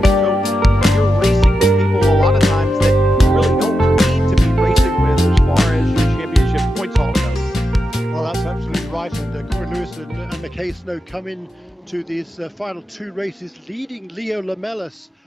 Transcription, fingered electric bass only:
X:1
M:4/4
L:1/16
Q:1/4=76
K:Bb
V:1 name="Fingered electric bass" clef=bass
G,,,2 z G,,, G,,,2 B,,,2 G,,2 G,,,4 G,,,2 | F,,,2 z F,,, F,,,2 A,,,2 z C,, F,, F,,, A,,,2 A,,, z | B,,,2 z B,,, C,,2 B,,,2 B,,2 B,,,4 A,,,2 | B,,,2 z B,,, D,,2 F,,2 B,,2 B,,,4 z2 |]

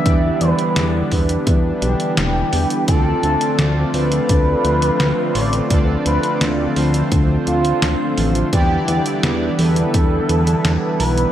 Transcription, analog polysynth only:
X:1
M:4/4
L:1/8
Q:1/4=85
K:Ephr
V:1 name="Analog polysynth"
[E,B,DEGd]3 [E,B,DEGB]4- [E,B,DEGB] | [D,CDFAd]3 [D,CDFAd]4- [D,CDFAd] | [D,CDFAd]3 [D,CDFAc]4- [D,CDFAc] | [E,B,DEGd]3 [E,B,DEGB]4- [E,B,DEGB] |]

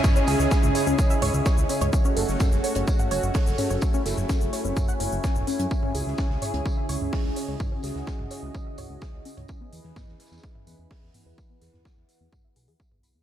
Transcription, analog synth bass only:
X:1
M:4/4
L:1/16
Q:1/4=127
K:C#m
V:1 name="Analog synth bass" clef=bass
z2 C,, C,, z C,, z C,, z2 C,, C,, z C,, z C,, | z2 F,,, F,,, z F,,, z F,,, z2 F,,, F,,, z F,,, z F,,, | z2 F,,, F,,, z F,,, z F,,, z2 F,,, F,,, z E,,, z F,, | z2 C,, C,, z C,, z C,, z2 C,, C,, z C,, z C,, |
z2 C,, C,, z C,, z C,, z2 C,, C,, z C,, z C,, | z2 E,, E,, z E,, z E,, z2 E,, E,, z E,, z E,, | z2 E,, E,, z E,, z E,, z2 B,,, E,, z B,,,2 E,, |]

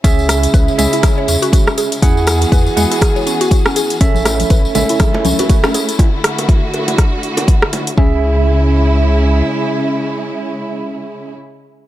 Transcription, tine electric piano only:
X:1
M:4/4
L:1/8
Q:"Swing 16ths" 1/4=121
K:C#phr
V:1 name="Tine electric piano"
[CGe]3 [CGe]4- [CGe] | [EGf]3 [EGf]4- [EGf] | [CAe]3 [CAe]4- [CAe] | z8 |
[CGe]8- | [CGe]8 |]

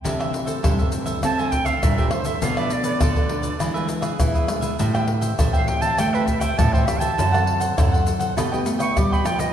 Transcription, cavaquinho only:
X:1
M:4/4
L:1/16
Q:1/4=101
K:C
V:1 name="Cavaquinho"
[EAce] [Ace] z [Ace] [EAce] [Ace]2 [Ace] [EAce] [Ace] z [Ace]2 [Ace]2 [Ace] | [FABd] [ABd] z [ABd] [FABd] [ABd]2 [ABd] [D^GBe] [GBe] z [GBe]2 [GBe]2 [GBe] | [Aceg] [ceg] z [ceg] [Aceg] [ceg]2 [ceg] [Aceg] [ceg] z [ceg]2 [ceg]2 [ceg] | [EAc^f] [Acf] z [Acf] [EAcf] [Acf]2 [Acf] [AB^dg] [Bdg] z [Bdg]2 [Bdg]2 [Bdg] |]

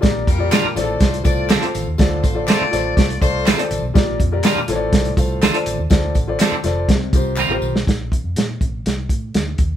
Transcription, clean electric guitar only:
X:1
M:4/4
L:1/16
Q:1/4=122
K:F
V:1 name="Clean electric guitar"
z4 [G,DFB] z6 z [F,CDA] z3 | z4 [A,CFA] z6 z [A,CFA] z3 | z4 [G,DFB] z6 z [A,DFA] z3 | z4 [F,CDA] z6 z [G,CFB] z3 |
z16 |]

